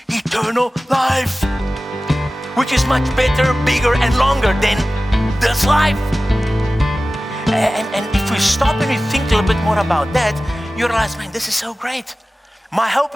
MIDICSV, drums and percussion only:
0, 0, Header, 1, 2, 480
1, 0, Start_track
1, 0, Key_signature, 1, "major"
1, 0, Tempo, 669643
1, 1026, Time_signature, 4, 2, 24, 8
1, 9350, End_track
2, 0, Start_track
2, 0, Title_t, "Drums"
2, 63, Note_on_c, 9, 38, 61
2, 135, Note_off_c, 9, 38, 0
2, 183, Note_on_c, 9, 38, 73
2, 255, Note_off_c, 9, 38, 0
2, 304, Note_on_c, 9, 38, 75
2, 375, Note_off_c, 9, 38, 0
2, 544, Note_on_c, 9, 38, 79
2, 616, Note_off_c, 9, 38, 0
2, 664, Note_on_c, 9, 38, 89
2, 736, Note_off_c, 9, 38, 0
2, 785, Note_on_c, 9, 45, 91
2, 856, Note_off_c, 9, 45, 0
2, 903, Note_on_c, 9, 45, 90
2, 974, Note_off_c, 9, 45, 0
2, 1022, Note_on_c, 9, 51, 82
2, 1023, Note_on_c, 9, 36, 99
2, 1094, Note_off_c, 9, 51, 0
2, 1095, Note_off_c, 9, 36, 0
2, 1264, Note_on_c, 9, 51, 63
2, 1336, Note_off_c, 9, 51, 0
2, 1505, Note_on_c, 9, 38, 104
2, 1505, Note_on_c, 9, 51, 91
2, 1577, Note_off_c, 9, 38, 0
2, 1577, Note_off_c, 9, 51, 0
2, 1745, Note_on_c, 9, 51, 70
2, 1817, Note_off_c, 9, 51, 0
2, 1985, Note_on_c, 9, 36, 102
2, 1985, Note_on_c, 9, 51, 89
2, 2057, Note_off_c, 9, 36, 0
2, 2057, Note_off_c, 9, 51, 0
2, 2226, Note_on_c, 9, 51, 69
2, 2298, Note_off_c, 9, 51, 0
2, 2347, Note_on_c, 9, 36, 91
2, 2418, Note_off_c, 9, 36, 0
2, 2465, Note_on_c, 9, 38, 104
2, 2465, Note_on_c, 9, 51, 88
2, 2536, Note_off_c, 9, 38, 0
2, 2536, Note_off_c, 9, 51, 0
2, 2708, Note_on_c, 9, 51, 65
2, 2779, Note_off_c, 9, 51, 0
2, 2828, Note_on_c, 9, 36, 87
2, 2900, Note_off_c, 9, 36, 0
2, 2948, Note_on_c, 9, 51, 88
2, 2949, Note_on_c, 9, 36, 94
2, 3019, Note_off_c, 9, 51, 0
2, 3021, Note_off_c, 9, 36, 0
2, 3189, Note_on_c, 9, 36, 102
2, 3189, Note_on_c, 9, 51, 66
2, 3261, Note_off_c, 9, 36, 0
2, 3261, Note_off_c, 9, 51, 0
2, 3430, Note_on_c, 9, 38, 109
2, 3430, Note_on_c, 9, 51, 86
2, 3501, Note_off_c, 9, 38, 0
2, 3501, Note_off_c, 9, 51, 0
2, 3671, Note_on_c, 9, 36, 97
2, 3672, Note_on_c, 9, 51, 65
2, 3743, Note_off_c, 9, 36, 0
2, 3744, Note_off_c, 9, 51, 0
2, 3913, Note_on_c, 9, 51, 83
2, 3985, Note_off_c, 9, 51, 0
2, 4033, Note_on_c, 9, 36, 102
2, 4104, Note_off_c, 9, 36, 0
2, 4151, Note_on_c, 9, 51, 65
2, 4222, Note_off_c, 9, 51, 0
2, 4391, Note_on_c, 9, 38, 101
2, 4391, Note_on_c, 9, 51, 83
2, 4462, Note_off_c, 9, 38, 0
2, 4462, Note_off_c, 9, 51, 0
2, 4513, Note_on_c, 9, 36, 97
2, 4585, Note_off_c, 9, 36, 0
2, 4634, Note_on_c, 9, 51, 64
2, 4706, Note_off_c, 9, 51, 0
2, 4874, Note_on_c, 9, 36, 92
2, 4874, Note_on_c, 9, 51, 88
2, 4945, Note_off_c, 9, 51, 0
2, 4946, Note_off_c, 9, 36, 0
2, 5116, Note_on_c, 9, 51, 65
2, 5187, Note_off_c, 9, 51, 0
2, 5352, Note_on_c, 9, 38, 116
2, 5352, Note_on_c, 9, 51, 90
2, 5424, Note_off_c, 9, 38, 0
2, 5424, Note_off_c, 9, 51, 0
2, 5593, Note_on_c, 9, 51, 68
2, 5665, Note_off_c, 9, 51, 0
2, 5832, Note_on_c, 9, 51, 89
2, 5833, Note_on_c, 9, 36, 94
2, 5904, Note_off_c, 9, 51, 0
2, 5905, Note_off_c, 9, 36, 0
2, 6072, Note_on_c, 9, 51, 66
2, 6144, Note_off_c, 9, 51, 0
2, 6194, Note_on_c, 9, 36, 94
2, 6266, Note_off_c, 9, 36, 0
2, 6312, Note_on_c, 9, 38, 106
2, 6312, Note_on_c, 9, 51, 91
2, 6384, Note_off_c, 9, 38, 0
2, 6384, Note_off_c, 9, 51, 0
2, 6554, Note_on_c, 9, 51, 77
2, 6626, Note_off_c, 9, 51, 0
2, 6673, Note_on_c, 9, 36, 94
2, 6745, Note_off_c, 9, 36, 0
2, 6788, Note_on_c, 9, 51, 92
2, 6792, Note_on_c, 9, 36, 97
2, 6860, Note_off_c, 9, 51, 0
2, 6864, Note_off_c, 9, 36, 0
2, 7029, Note_on_c, 9, 51, 75
2, 7101, Note_off_c, 9, 51, 0
2, 7272, Note_on_c, 9, 38, 104
2, 7272, Note_on_c, 9, 51, 95
2, 7344, Note_off_c, 9, 38, 0
2, 7344, Note_off_c, 9, 51, 0
2, 7512, Note_on_c, 9, 36, 107
2, 7513, Note_on_c, 9, 51, 67
2, 7584, Note_off_c, 9, 36, 0
2, 7585, Note_off_c, 9, 51, 0
2, 7628, Note_on_c, 9, 38, 34
2, 7700, Note_off_c, 9, 38, 0
2, 7750, Note_on_c, 9, 51, 80
2, 7822, Note_off_c, 9, 51, 0
2, 7870, Note_on_c, 9, 36, 100
2, 7942, Note_off_c, 9, 36, 0
2, 7988, Note_on_c, 9, 51, 62
2, 8060, Note_off_c, 9, 51, 0
2, 8231, Note_on_c, 9, 38, 57
2, 8303, Note_off_c, 9, 38, 0
2, 8471, Note_on_c, 9, 45, 79
2, 8543, Note_off_c, 9, 45, 0
2, 8593, Note_on_c, 9, 43, 78
2, 8665, Note_off_c, 9, 43, 0
2, 9350, End_track
0, 0, End_of_file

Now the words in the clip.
eternal life, which is much better, bigger, and longer than this life. And, and if we stop and we think a little bit more about that, you realize, man, this is so great. My hope